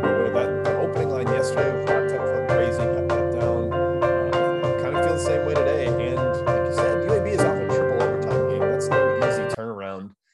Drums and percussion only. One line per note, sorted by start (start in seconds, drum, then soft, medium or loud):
0.04 cajon slap soft
0.34 cajon slap soft
0.65 cajon slap medium
0.96 cajon bass medium
1.26 cajon bass medium
1.26 cajon slap soft
1.57 cajon bass medium
1.87 cajon slap medium
2.18 cajon slap soft
2.49 cajon bass medium
2.79 cajon bass medium
3.10 cajon slap medium
3.41 cajon bass medium
3.71 cajon slap medium
4.02 cajon bass medium
4.33 cajon slap medium
4.64 cajon bass medium
4.94 cajon slap soft
5.25 cajon slap soft
5.56 cajon slap medium
5.86 cajon bass medium
6.17 cajon bass medium
6.17 cajon slap soft
6.32 cajon slap soft
6.47 cajon bass medium
6.78 cajon slap loud
7.09 cajon bass medium
7.39 cajon bass loud
7.70 cajon bass medium
8.00 cajon slap medium
8.31 cajon bass medium
8.60 cajon slap medium
8.91 cajon bass medium
9.22 cajon slap loud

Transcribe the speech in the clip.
But where that the opening line yesterday with La Tech felt crazy, got bet down. Uh, I, I, kind of feel the same way today. And like you said, UAB is off a triple overtime game. That's no easy turnaround.